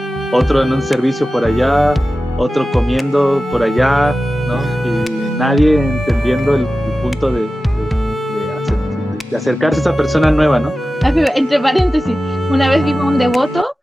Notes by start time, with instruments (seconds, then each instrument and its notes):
Already playing: ambient pad D3 G3 F#5, alto saxophone G4
0.15 analog synth bass D2
0.40 analog synth bass D2, grand piano E3 B3 D4 G4 F#5, kick
0.93 finger snap
1.45 analog synth bass F#1, alto saxophone A4
1.95 analog synth bass E1, ambient pad D3 F#3, grand piano E3 B3 D4 F#4 G#4, kick
2.49 alto saxophone G#4
2.74 analog synth bass A1, kick
2.99 alto saxophone A4, finger snap
3.52 analog synth bass B1
3.77 analog synth bass B1
4.03 ambient pad G#4, alto saxophone B4
4.53 grand piano E3 B3 D4 F#4 G#4
5.06 finger snap
5.52 alto saxophone E5
5.58 analog synth bass G#1, alto saxophone D5, kick
6.08 analog synth bass A1, grand piano A2 C#3 A3 B3 G4, ambient pad C#3 B3 G4, kick
6.63 alto saxophone C#5
7.13 alto saxophone A4, finger snap
7.65 analog synth bass A1, alto saxophone A4, kick
7.91 analog synth bass A2, kick
8.16 ambient pad F#4
8.43 analog synth bass G2
8.67 analog synth bass G2, grand piano A2 A3 B3 C#4 A4, kick
9.20 finger snap
9.72 analog synth bass C#2, alto saxophone C#5
10.22 analog synth bass D2, grand piano D3 A3 C#4 E4 F#4, ambient pad E3 C#4 F#4, kick
10.77 alto saxophone B4
11.01 analog synth bass E2, kick
11.27 alto saxophone A4, finger snap
11.78 analog synth bass F#2, alto saxophone A4, kick
12.05 analog synth bass F#2
12.81 grand piano D3 A3 C#4 E4 A4
13.34 finger snap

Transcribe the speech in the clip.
otro en un servicio por allá, otro comiendo por allá, ¿no? Y nadie entendiendo el, punto de, de, de, acercarse a esa persona nueva, ¿no? Entre paréntesis, una vez vimos un devoto,